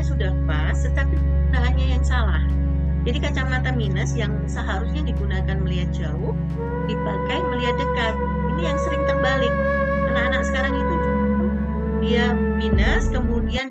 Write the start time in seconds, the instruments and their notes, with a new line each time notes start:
Already playing: synth drone C#2 C#3, cello section E3 F#3 C#4
6.55 cello section C#2, shakuhachi A#4
6.74 shakuhachi B4
8.63 shakuhachi C#5
9.50 cello section A3
10.69 shakuhachi B4
11.72 shakuhachi A4
12.73 impact